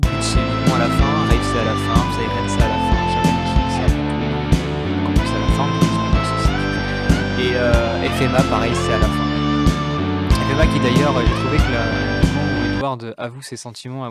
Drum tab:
HH |x---x---x---x---|x---x---x---x---|x---x---x---x---|x---x---x---x---|
SD |----oo------o---|----o-------o---|----o-------o---|----o-------o---|
BD |o-o---o-o---o---|o-o---o-o---o---|o-o---o-o---o---|o-------o---o---|

HH |x---x---x---x---|
SD |----o-------o---|
BD |o-o---o-o---o---|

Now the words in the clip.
Bleach, c'est uniquement à la fin. Rave, c'est à la fin. Siren, c'est à la fin. Shaman King, c'est un peu tout le long, mais encore plus à la fin, vu qu'ils ont un gosse aussi. Et euh, FMA, pareil, c'est à la fin. FMA qui d'ailleurs, j'ai trouvé que la- le moment où Edward avoue ses sentiments à